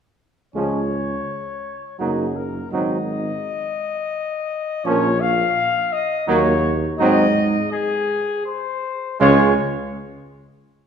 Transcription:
0.55 1.15 C#2 soft
0.55 0.81 F3 soft
0.55 0.81 G#3 soft
0.55 0.81 C#4 soft
0.55 1.95 C#5 medium
1.99 2.60 F#1 soft
1.99 2.25 F#3 soft
1.99 2.26 A#3 soft
1.99 2.26 D#4 soft
1.99 2.38 G#4 soft
2.36 2.72 A#4 soft
2.72 3.32 G#1 medium
2.72 2.98 F#3 soft
2.72 2.98 C4 medium
2.72 2.98 D#4 soft
2.72 4.87 D#5 medium
4.85 5.45 A#1 medium
4.85 5.11 F3 medium
4.85 5.11 A#3 medium
4.85 5.11 C#4 medium
4.85 5.22 C#5 medium
5.20 5.94 F5 loud
5.92 6.27 D#5 medium
6.27 6.88 D#2 medium
6.27 6.53 F#3 medium
6.27 6.54 A#3 medium
6.27 6.53 D#4 medium
6.27 6.73 C#5 medium
6.99 7.60 G#2 medium
6.99 7.25 F#3 medium
6.99 7.26 C4 medium
6.99 7.25 D#4 medium
6.99 7.68 D#5 loud
7.72 8.44 G#4 medium
8.46 9.19 C5 medium
9.20 9.53 C#2 medium
9.20 9.53 G#3 medium
9.20 9.54 C#4 medium
9.20 9.53 F4 medium
9.20 9.54 C#5 loud

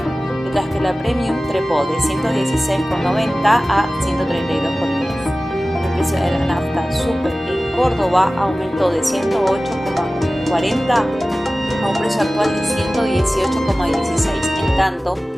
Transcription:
0.00 14.82 F3 medium
0.00 14.82 A#3 medium
0.00 14.82 D#4 medium
0.00 11.21 G4 medium
0.05 0.25 D#4 medium
0.29 0.49 C4 medium
0.54 0.74 D#4 medium
0.79 0.99 D#4 medium
1.04 1.24 C4 medium
1.28 3.27 C3 medium
1.28 1.48 D#4 medium
1.28 2.30 C6 loud
1.54 1.74 G4 medium
1.78 1.98 F4 medium
2.04 2.23 D#4 medium
2.28 2.48 C4 medium
2.28 3.05 A#5 medium
2.53 2.73 D#4 medium
2.78 2.97 D#4 medium
3.03 3.22 C4 medium
3.03 3.29 G#5 medium
3.26 5.25 C#2 medium
3.26 3.47 C#4 medium
3.26 4.26 C6 loud
3.52 3.72 F4 medium
3.77 3.97 D#4 medium
4.02 4.21 C#4 medium
4.27 4.46 C4 medium
4.27 5.03 A#5 loud
4.51 4.71 C#4 medium
4.76 4.96 C#4 medium
5.01 5.20 C4 medium
5.01 5.27 G#5 medium
5.26 5.45 D#4 medium
5.26 6.27 G5 medium
5.51 5.70 G4 medium
5.75 5.95 F4 medium
6.00 6.20 D#4 medium
6.25 6.44 C#4 medium
6.25 6.52 F5 medium
6.49 6.69 D#4 medium
6.49 7.26 D#5 medium
6.74 6.94 D#4 medium
6.99 7.19 C4 medium
7.24 7.44 D#4 medium
7.24 8.73 F5 medium
7.49 7.68 G4 medium
7.74 7.93 F4 medium
7.99 8.18 D#4 medium
8.24 8.43 C4 medium
8.48 8.68 D#4 medium
8.73 8.93 D#4 medium
8.98 9.17 C4 medium
9.15 9.24 G#5 medium
9.22 11.18 C2 medium
9.22 9.42 G4 medium
9.22 10.15 G5 medium
9.22 closed hi-hat soft
9.47 9.67 C4 medium
9.47 closed hi-hat soft
9.47 low woodblock medium
9.72 9.92 C4 medium
9.72 closed hi-hat soft
9.97 10.16 F4 medium
9.97 closed hi-hat medium
9.97 low woodblock medium
10.15 10.24 G5 medium
10.22 10.41 D#4 medium
10.22 10.98 F5 medium
10.22 closed hi-hat soft
10.46 10.66 D#4 medium
10.46 closed hi-hat medium
10.59 closed hi-hat soft
10.71 10.91 C4 medium
10.71 closed hi-hat soft
10.96 11.16 C4 medium
10.96 11.23 D#5 medium
10.96 closed hi-hat medium
11.21 13.17 C#2 medium
11.21 11.41 F4 medium
11.21 12.20 A#5 loud
11.21 closed hi-hat soft
11.46 11.65 C4 medium
11.46 closed hi-hat medium
11.46 low woodblock medium
11.70 11.90 C4 medium
11.70 closed hi-hat soft
11.95 12.15 F4 medium
11.95 closed hi-hat medium
11.95 low woodblock medium
12.10 13.19 G#4 medium
12.20 12.40 D#4 medium
12.20 12.96 G#5 loud
12.20 closed hi-hat soft
12.44 12.65 D#4 medium
12.44 closed hi-hat medium
12.44 low woodblock medium
12.57 closed hi-hat soft
12.70 12.89 C4 medium
12.70 closed hi-hat soft
12.94 13.14 C4 medium
12.94 13.21 G5 loud
12.94 closed hi-hat medium
13.19 14.82 D#2 medium
13.19 13.39 G4 loud
13.19 14.20 C6 loud
13.19 kick loud
13.19 closed hi-hat soft
13.44 13.64 C4 medium
13.44 closed hi-hat medium
13.44 low woodblock medium
13.68 13.89 C#4 medium
13.68 kick loud
13.68 closed hi-hat soft
13.93 14.13 F4 medium
13.93 closed hi-hat medium
13.93 low woodblock medium
14.09 14.82 G4 medium
14.18 14.38 D#4 medium
14.18 14.82 A#5 loud
14.18 kick loud
14.18 closed hi-hat soft
14.43 14.63 D#4 medium
14.43 closed hi-hat medium
14.56 closed hi-hat soft
14.67 14.82 C#4 medium
14.67 kick loud
14.67 closed hi-hat soft

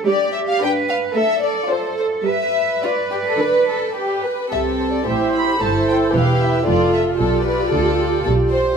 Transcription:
0.07 0.50 G3 medium
0.07 0.60 G4 medium
0.07 0.33 D5 medium
0.33 0.39 E5 medium
0.48 0.62 F5 medium
0.61 1.02 D4 soft
0.61 1.15 B4 medium
0.61 1.02 B4 soft
0.61 0.71 G5 medium
0.89 0.97 F5 medium
1.14 1.58 A3 medium
1.14 1.68 A4 soft
1.14 1.42 E5 medium
1.42 1.69 D5 medium
1.68 2.11 F4 soft
1.68 2.24 A4 soft
1.68 2.11 C5 soft
1.68 1.97 C5 medium
1.98 2.06 C5 medium
2.24 2.71 G3 medium
2.24 4.25 B4 soft
2.24 2.82 E5 medium
2.83 2.91 F4 soft
2.83 3.97 D5 soft
3.12 3.18 G4 soft
3.26 3.40 A4 soft
3.39 3.84 D3 soft
3.39 3.69 B4 soft
3.69 3.97 A4 soft
3.97 4.25 G4 soft
4.25 4.53 B4 soft
4.52 5.05 C2 soft
4.52 5.04 C3 soft
4.52 5.03 C4 soft
4.52 5.04 G4 soft
4.52 5.03 A4 soft
4.52 4.60 E5 medium
4.79 4.93 C5 soft
4.92 5.07 D5 soft
5.07 5.58 A1 soft
5.07 5.57 A2 soft
5.07 5.61 E4 soft
5.07 5.61 G4 soft
5.07 5.60 C5 soft
5.07 5.34 E5 soft
5.35 5.61 B5 medium
5.60 6.11 G1 soft
5.60 6.11 G2 soft
5.60 6.66 E4 soft
5.60 6.13 A4 soft
5.60 6.14 C5 soft
5.60 5.88 A5 soft
5.89 5.97 G5 medium
6.13 6.64 E1 soft
6.13 6.64 E2 soft
6.13 6.68 G4 soft
6.13 6.67 B4 soft
6.13 6.41 F5 soft
6.42 6.68 E5 soft
6.67 7.17 F1 soft
6.67 7.17 F2 soft
6.67 7.19 F4 soft
6.67 8.76 F4 soft
6.67 7.19 A4 soft
6.67 6.94 D5 medium
6.93 7.01 E5 medium
7.20 7.70 B1 soft
7.20 7.70 B2 soft
7.20 8.76 G4 soft
7.20 7.46 A4 soft
7.20 8.51 D5 medium
7.45 7.72 B4 soft
7.72 8.23 D2 soft
7.72 8.23 D3 soft
7.72 8.24 A4 soft
8.25 8.76 B1 medium
8.25 8.76 B2 soft
8.25 8.33 A4 soft
8.51 8.76 C5 medium

